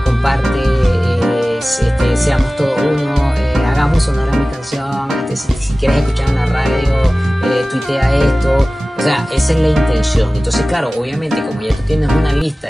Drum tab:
HH |xxxxxxxxxxxxxxxx|xxxxxxxxxxxxxxox|xxxxxxoxxxxxxxxx|xxxxxxxxxxxxxxxx|
SD |----r-------r---|----r---r---r---|----r-------r---|----r-------r---|
BD |----o-------o---|----o-------o---|----o-------o---|----o-------o---|